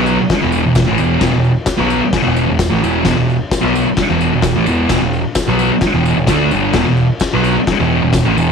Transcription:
Already playing: B1 B2 F#3 B3
0.06 tambourine
0.19 muted distorted electric guitar stroke, muted picked electric bass stroke
0.30 muted picked electric bass stroke, muted distorted electric guitar stroke, kick, snare, tambourine, crash
0.41 E1 E2 B2 E3
0.52 tambourine
0.65 E1 E2 B2
0.75 kick, snare, tambourine, crash
0.87 A2 E3
0.91 A1
0.98 E1 E2 B2 E3, tambourine
1.20 E1 E2 B2, kick, snare, tambourine, crash
1.33 E1 E2 B2
1.44 tambourine
1.66 kick, snare, tambourine, crash
1.78 B1 B2 F#3 B3
1.90 tambourine
2.02 muted distorted electric guitar stroke, muted picked electric bass stroke
2.13 muted picked electric bass stroke, muted distorted electric guitar stroke, kick, snare, tambourine, crash
2.22 E2 B2 E3
2.27 E1
2.36 tambourine
2.46 E1 E2 B2
2.59 kick, snare, tambourine, crash
2.70 A1 A2 E3
2.82 E1 E2 B2 E3, tambourine
3.05 E1 E2 B2, kick, snare, tambourine, crash
3.16 E1 E2 B2
3.30 tambourine
3.51 kick, snare, tambourine, crash
3.61 B1 B2 F#3 B3
3.75 tambourine
3.86 muted picked electric bass stroke, muted distorted electric guitar stroke
3.97 muted picked electric bass stroke, muted distorted electric guitar stroke, kick, snare, tambourine, crash
4.09 E1 E2 B2 E3
4.21 tambourine
4.33 E1 E2 B2
4.42 kick, snare, tambourine, crash
4.56 A1 A2 E3
4.66 E1 E2 B2 E3, tambourine
4.89 E1 E2 B2, kick, snare, tambourine, crash
5.02 E1 E2 B2
5.13 tambourine
5.35 kick, snare, tambourine, crash
5.48 B1 B2 F#3 B3
5.59 tambourine
5.71 muted distorted electric guitar stroke, muted picked electric bass stroke
5.81 muted distorted electric guitar stroke, kick, snare, tambourine, crash
5.94 E1 E2 B2 E3
6.05 tambourine
6.16 E1 E2 B2
6.27 D2 D3 A3 D4, kick, snare, tambourine, crash
6.51 G1 G2 D3 G3, tambourine
6.73 E1 E2 B2, kick, snare, tambourine, crash
6.86 E1 E2 B2
6.97 tambourine
7.20 kick, snare, tambourine, crash
7.33 B1 B2 F#3 B3
7.44 tambourine
7.57 muted distorted electric guitar stroke, muted picked electric bass stroke
7.67 muted picked electric bass stroke, muted distorted electric guitar stroke, kick, snare, tambourine, crash
7.79 E1 E2 B2 E3
8.02 E1 E2 B2
8.13 kick, snare, tambourine, crash
8.25 A1 A2 E3
8.38 E1 E2 B2 E3, tambourine

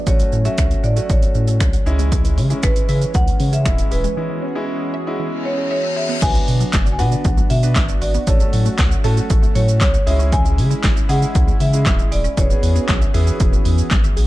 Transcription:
Already playing: F#3
0.07 A1 F#3 A3 C#4 F#4 C#5, kick, closed hi-hat, shaker
0.20 F#3, closed hi-hat, shaker
0.33 A2 C#4, shaker
0.45 A3 C#4 F#4 A4 E5, closed hi-hat, shaker
0.58 C#2, finger snap, kick, closed hi-hat, shaker
0.71 closed hi-hat, shaker
0.84 A2 D5 F#5, shaker
0.96 A3 C#4 F#4, closed hi-hat, shaker
1.03 D5
1.09 A1 F#3 C#5, kick, closed hi-hat, shaker
1.23 closed hi-hat, shaker
1.35 A2 C#4, shaker
1.48 A4, closed hi-hat, shaker
1.60 C2 F#5, finger snap, kick, closed hi-hat, shaker
1.73 F#5, closed hi-hat, shaker
1.86 C#2 E3 G#3 C#4 E4 G#4, shaker
1.99 G#3, closed hi-hat, shaker
2.12 E3, kick, closed hi-hat, shaker
2.25 E3, closed hi-hat, shaker
2.37 C#3 C#4, open hi-hat, shaker
2.50 G#3 C#4 E4 G#4, closed hi-hat, shaker
2.63 G#1 B4, finger snap, kick, closed hi-hat, shaker
2.76 closed hi-hat, shaker
2.89 C#3 B4 E5, open hi-hat, shaker
3.02 closed hi-hat, shaker
3.14 C#2 E3 F#5, kick, closed hi-hat, shaker
3.28 closed hi-hat, shaker
3.40 C#3 C#4, open hi-hat, shaker
3.53 G#4 E5, closed hi-hat, shaker
3.66 D1 G#3 C#4 E4 E5, finger snap, kick, closed hi-hat, shaker
3.78 E5, closed hi-hat, shaker
3.91 D#1 G#4 B4, open hi-hat, shaker
4.04 G#3, closed hi-hat, shaker
4.17 E3 G#3 B3 C#4 E4 F#4 G#4
4.30 E3
4.42 C#4
4.55 G#3 C#4 E4 G#4
4.94 E5
5.07 G#3 C#4 E4
5.19 E3, reverse cymbal
5.45 C#4 C#5
5.58 G#4
5.71 C#5 E5
5.83 E5
5.96 G#4 E5
6.09 B3
6.22 B1 D3 B3 D4 F#4 B4 G#5, kick, closed hi-hat, crash, shaker
6.35 F#3, shaker
6.48 B2 D3, open hi-hat, shaker
6.60 F#3, shaker
6.73 F#1 F#4, kick, snare, clap, closed hi-hat, shaker
6.86 D5, shaker
6.92 G#5
6.99 B2 B3 D4 F#4 B4 F#5, open hi-hat, shaker
7.12 D3, shaker
7.25 B1 D3, kick, closed hi-hat, shaker
7.37 F#3, shaker
7.50 B2 D3 E5, open hi-hat, shaker
7.63 B3 D4 F#4 B4, shaker
7.76 G1, kick, snare, clap, closed hi-hat, shaker
7.89 D5, shaker
8.01 G#1 F#4 D5, open hi-hat, shaker
8.14 B3, shaker
8.27 A1 F#3 A3 C#4 F#4 A4 C#5, kick, closed hi-hat, shaker
8.40 A3 C#4 F#4 A4, shaker
8.53 A2 F#3, open hi-hat, shaker
8.66 A3, shaker
8.78 C#2 A4, kick, snare, clap, closed hi-hat, shaker
8.91 F#5, shaker
9.04 A2 A3 C#4 F#4 A4, open hi-hat, shaker
9.17 F#3, shaker
9.30 A1 F#3, kick, closed hi-hat, shaker
9.43 A3, shaker
9.55 A2 F#3 C#5, open hi-hat, shaker
9.68 shaker
9.81 C2 C#5, kick, snare, clap, closed hi-hat, shaker
9.94 F#5, shaker
10.06 C#2 G#3 C#4 E4 G#4 E5, open hi-hat, shaker
10.19 C#4, shaker
10.32 E3 G#5, kick, closed hi-hat, shaker
10.45 G#3, shaker
10.58 C#3 E3, open hi-hat, shaker
10.71 G#3, shaker
10.83 G#1 G#4, kick, snare, clap, closed hi-hat, shaker
10.96 E5, shaker
11.09 C#3 G#3 C#4 E4 G#4 F#5, open hi-hat, shaker
11.22 E3, shaker
11.35 C#2 E3, kick, closed hi-hat, shaker
11.47 G#3, shaker
11.60 C#3 E3 E5, open hi-hat, shaker
11.73 G#3 C#4 E4 G#4, shaker
11.86 D1, kick, snare, clap, closed hi-hat, shaker
11.99 E5, shaker
12.11 D#1 G#4 D5, open hi-hat, shaker
12.24 C#4, shaker
12.37 E1 E3 B3 C#4 E4 F#4 G#4 C#5, kick, closed hi-hat, shaker
12.50 B3 C#4 E4 G#4, shaker
12.63 E2 E3, open hi-hat, shaker
12.76 B3, shaker
12.88 B1 G#4, kick, snare, clap, closed hi-hat, shaker
13.01 E5, shaker
13.14 E2 B3 C#4 E4 G#4, open hi-hat, shaker
13.27 E3, shaker
13.40 E1 E3, kick, closed hi-hat, shaker
13.53 B3, shaker
13.65 E2 E3, open hi-hat, shaker
13.78 shaker
13.91 A1, kick, snare, clap, closed hi-hat, shaker
14.04 E5, shaker
14.17 A#1 G#4, open hi-hat, shaker

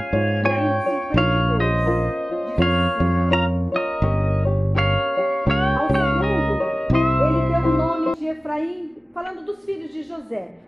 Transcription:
Already playing: C#4 F4 G#4 C#5 F5 G#5
0.13 G#2 C#4 F4 C#5
0.43 C#4 F4 G#4 C#5 G#5
0.57 G5
0.86 C#4 F4 C#5
1.14 A#1 C#4 F4 A#4 C#5 F5
1.58 C#4 F4 C5 D#5
1.86 C#4 F4 A#4
2.31 C#4 F4
2.57 F2 C#4 F4 A#4 C#5
2.62 C#5 F5
2.99 F2 C#4 F4 C#5
3.30 C#4 F4 A#4 C#5 F5 A#5
3.72 C#4 F4 C#5
3.76 A#4 D#5
4.02 G1 C#4 G4 A#4 C#5
4.45 C#4 G4 C#5
4.75 C#4 G4 A#4 C#5 F5
5.17 C#4 G4 C#5
5.46 C#2 C#4 G4 A#4 C#5
5.50 C#5 G5
5.89 C#2 C#4 G4 C#5
5.94 C#5 F5
6.19 C#4 G4 A#4 C#5
6.24 D#5
6.60 C#4 G4 C#5
6.90 C2 C4 E4 G4 C5
6.94 C5 E5
7.34 C4 E4 C5
7.63 C4 E4 G4 C5
8.06 C4 E4 C5

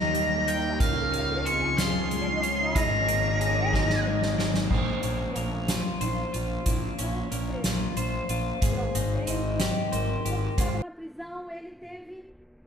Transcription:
Already playing: D#2 D#3 G3 A#3 D#4 A#4 D#5 A#5
0.14 G3, closed hi-hat
0.47 A#3 G5, closed hi-hat
0.80 C#2 C#3 F3 G#3 A#4 F5, kick, closed hi-hat
1.12 C#4, closed hi-hat
1.45 C4 G#4 C#6, closed hi-hat
1.78 F4 C6, snare, closed hi-hat
2.11 G#3, closed hi-hat
2.43 C#4 C#5, closed hi-hat
2.75 G#1 D#3 G#3 A#3 D#5 A#5, kick, closed hi-hat
3.08 A#3, closed hi-hat
3.40 G#4 C#5, closed hi-hat
3.73 D#4 D#5, kick, snare
3.90 snare
4.06 G#3
4.22 snare
4.38 A#3, snare
4.54 snare
4.70 A#1 A#2 C5, kick, crash
5.03 A#1 C#4, closed hi-hat
5.36 A#1 A#3 F5, closed hi-hat
5.68 F4, snare, closed hi-hat
6.01 A#1 C5, closed hi-hat
6.33 A#1 F4, closed hi-hat
6.66 A#1 A#2, kick, closed hi-hat
6.99 A#1 C#4, closed hi-hat
7.31 A#1 A#3, closed hi-hat
7.64 A#1 F4, snare, closed hi-hat
7.97 A#1 C5, closed hi-hat
8.29 A#1 F4, closed hi-hat
8.61 G#1 G#3 C5, kick, closed hi-hat
8.95 G#1 D#4, closed hi-hat
9.27 G#1 C4 D#5, closed hi-hat
9.60 G4, snare, closed hi-hat
9.92 G#1 A#4 C5, closed hi-hat
10.25 G#1 G4, closed hi-hat
10.58 G#1 G#3 C5, kick, closed hi-hat

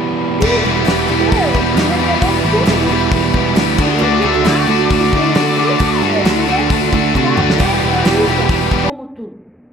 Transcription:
Already playing: E2 B2 E3 G3 B3 E4
0.41 E1 E2 B2 E3 G3 B3 E4 G4 B4, kick, crash
0.63 E1 E2 B2 E3 G3 B3 E4 G4
0.75 E3 G3 B3 E4
0.85 E1 E2 B2 E3 G3 B3 E4, snare, open hi-hat
0.90 G4
1.08 E1 E2 B2 E3 G3 B3 E4
1.12 G4
1.19 E3 G3 B3 E4
1.31 E1 E2 B2 E3 G3 B3 E4 G4, kick, open hi-hat
1.42 E3 G3 B3 E4
1.53 E1 E2 B2 E3 G3 B3 E4 G4, kick
1.75 E2 B2 E3 G3 B3 E4, snare, open hi-hat
1.79 G4
1.99 E2 B2 E3 G3 B3 E4 G4
2.21 E1 E2 B2 E3 G3 B3 E4 G4, kick, open hi-hat
2.43 A1 E2 B2 E3 G3 B3 E4
2.48 G4
2.54 E3 G3 B3 E4
2.65 E1 E2 B2 E3 G3 B3 E4, snare, open hi-hat
2.71 G4
2.88 E1 E2 B2 E3 G3 B3 E4
2.92 G4
3.00 E3 G3 B3 E4
3.11 E1 E2 B2 E3 G3 B3 E4 G4, kick, open hi-hat
3.23 E3 G3 B3 E4
3.32 E2 B2 E3 G3 B3 E4 G4, kick
3.37 E3
3.55 D2 E2 B2 E3 G3 B3 E4 G4, snare, open hi-hat
3.77 D2 D3 A3 D4 F#4, kick, crash
3.81 A4
3.98 D2 D3 A3 D4 F#4
4.03 D3 A3 D4 D5
4.21 D2 D3 A3 D4 F#4
4.28 E5
4.34 A3 D4 F#4
4.45 D2 D3 A3 D4 F#4, snare, open hi-hat
4.49 D5
4.66 D2 D3 A3 D4 F#4
4.78 A3 D4 F#4
4.90 D2 D3 A3 D4 F#4, kick, open hi-hat
4.95 D5
5.01 A3 D4 F#4
5.13 D2 D3 A3 D4 F#4 D5, kick
5.35 D3 A3 D4 F#4, snare, open hi-hat
5.56 D3 A3 D4 F#4
5.79 D2 D3 A3 D4 F#4, kick, open hi-hat
6.02 G2 D3 A3 D4 F#4
6.13 A3 D4 F#4
6.24 D2 D3 A3 D4 F#4, snare, open hi-hat
6.46 D2 D3 A3 D4 F#4
6.58 A3 D4 F#4
6.70 D2 D3 A3 D4 F#4, kick, open hi-hat
6.81 A3 D4 F#4
6.92 D2 D3 A3 D4 F#4, kick
7.15 C3 D3 A3 D4 F#4, kick
7.37 D2 D3 A3 D4 F#4, mid tom
7.50 snare
7.58 E1 E2 B2 E3 G3 B3 E4 G4 B4, kick, open hi-hat, crash
7.80 E1 E2 B2 E3 G3 B3 G4
7.93 E3 G3 B3 G4
8.05 E1 E2 B2 E3 G3 B3 G4, snare, open hi-hat
8.26 E1 E2 B2 E3 G3 B3
8.31 G4
8.39 E3 G3 B3 G4
8.48 E1 E2 B2 E3 G3 B3 G4, kick, open hi-hat
8.60 E3 G3 B3 G4
8.71 E1 E2 B2 E3 G3 B3 G4, kick

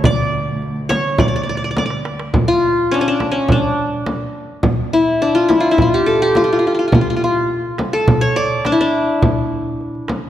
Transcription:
Already playing: D2 A4 C#5
0.04 D5, darbuka dum, frame drum
0.19 darbuka ka
0.62 darbuka ka
0.76 darbuka ka
0.89 C#5, darbuka tek, frame drum
1.04 darbuka ka
1.18 D5, frame drum, darbuka dum
1.28 D5
1.33 D5, darbuka ka
1.43 D5
1.48 D5, darbuka ka
1.57 D5
1.62 D5, darbuka ka
1.71 D5
1.76 D5, darbuka tek, frame drum
1.86 D5
1.90 darbuka ka
2.05 darbuka tek
2.19 darbuka ka
2.34 frame drum, darbuka dum
2.48 F4
2.91 C#4 D4
3.01 C#4
3.06 D4, darbuka ka
3.20 darbuka tek, frame drum
3.32 C#4
3.36 darbuka ka
3.48 D4, frame drum, darbuka dum
3.79 darbuka ka
3.93 darbuka ka
4.06 darbuka tek, frame drum
4.63 frame drum, darbuka dum
4.78 darbuka ka
4.93 E4
5.22 D4
5.35 F4, darbuka ka
5.49 E4, frame drum
5.60 F4, darbuka ka
5.71 E4
5.78 F4, frame drum, darbuka dum
5.94 G4
6.06 A4, darbuka ka
6.21 G4, darbuka ka
6.35 F4, darbuka tek, frame drum
6.44 F4
6.53 F4
6.59 F4
6.67 F4
6.75 F4
6.79 F4
6.88 F4
6.92 F4, frame drum, darbuka dum
7.01 F4
7.07 F4, darbuka ka
7.16 F4
7.24 F4
7.65 darbuka ka
7.78 darbuka tek, frame drum
7.93 A4, darbuka ka
8.08 darbuka dum, frame drum
8.21 C#5
8.36 D5
8.52 darbuka ka
8.65 D4, darbuka tek, frame drum
8.72 E4
8.81 D4
9.22 frame drum, darbuka dum
9.38 darbuka ka
9.80 darbuka ka
9.95 darbuka ka
10.08 darbuka tek, frame drum
10.24 darbuka ka

